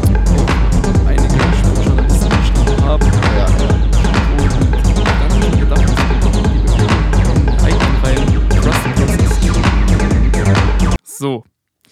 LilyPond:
<<
  \new Staff \with { instrumentName = "Acid bass" } { \clef bass \time 4/4 \key g \phrygian \tempo 4 = 131 g,16 r16 f,16 bes,16 g,16 bes,16 f,16 g16 g,16 g,16 g,16 c16 f16 g,16 g,16 aes,16 | aes,16 ces16 fis,16 aes16 aes,16 aes,16 bes,16 aes16 aes,16 r16 fis,16 ces16 aes,16 ces16 fis,16 aes16 | aes,16 aes,16 bes,16 aes16 aes,16 r16 fis,16 ces16 aes,16 ces16 fis,16 aes16 aes,16 aes,16 bes,16 aes16 | aes,16 r16 fis,16 ces16 aes,16 ces16 fis,16 aes16 aes,16 aes,16 bes,16 aes16 aes,16 r16 fis,16 ces16 |
aes,16 ces16 fis,16 aes16 aes,16 aes,16 bes,16 aes16 aes,16 r16 fis,16 ces16 aes,16 ces16 fis,16 aes16 | g,16 r16 f,16 bes,16 g,16 bes,16 f,16 g16 g,16 g,16 aes,16 g16 g,16 r16 f,16 bes,16 | }
  \new Staff \with { instrumentName = "Analog synth bass" } { \clef bass \time 4/4 \key g \phrygian r8 g,,16 g,,16 r8 d,,16 d,,16 r8 g,,16 g,,16 r8 g,,16 g,,16 | r8 aes,,16 aes,,16 r8 aes,,16 aes,,16 r8 aes,,16 aes,16 r8 aes,,16 aes,,16 | r8 aes,,16 aes,,16 r8 ees,,16 ees,,16 r8 aes,,16 aes,,16 r8 aes,,16 aes,,16 | r8 aes,,16 aes,,16 r8 aes,,16 aes,,16 r8 aes,,16 aes,16 r8 aes,,16 aes,,16 |
r8 aes,,16 aes,,16 r8 ees,,16 ees,,16 r8 aes,,16 aes,,16 r8 bes,,16 bes,,16 | r8 g,,16 g,,16 r8 g,,16 g,,16 r8 g,,16 g,16 r8 g,,16 g,,16 | }
  \new DrumStaff \with { instrumentName = "Drums" } \drummode { \time 4/4 <hh bd>16 ss16 hho16 hh16 <hc hh bd ss>8 hho16 <hh ss>16 <hh bd>8 <hho ss>16 hh16 <hc hh bd>16 ss16 hho16 hh16 | <hh bd>16 ss16 hho16 hh16 <hc hh bd ss>8 hho16 <hh ss>16 <hh bd>8 <hho ss>16 hh16 <hc hh bd>16 ss16 hho16 hh16 | <hh bd ss>8 hho16 <hh ss>16 <hc hh bd>8 <hho ss>16 hh16 <hh bd>16 ss16 hho16 hh16 <hc hh bd ss>8 hho16 <hh ss>16 | <hh bd>8 <hho ss>16 hh16 <hc hh bd>16 ss16 hho16 hh16 <hh bd ss>8 hho16 <hh ss>16 <hc hh bd>8 <hho ss>16 hh16 |
<hh bd>16 ss16 hho16 <hc hh>16 <hc hh bd ss>8 hho16 <hh ss>16 <hh bd>8 <hho ss>16 hh16 <hc hh>16 ss16 hho16 hh16 | <cymc hh bd>16 ss16 <hho cymr>16 hh16 <hc hh bd ss>8 <hho cymr>16 <hh ss>16 <hh bd>8 <hho cymr ss>16 hh16 <hc hh bd>16 ss16 <hho cymr>16 hh16 | }
>>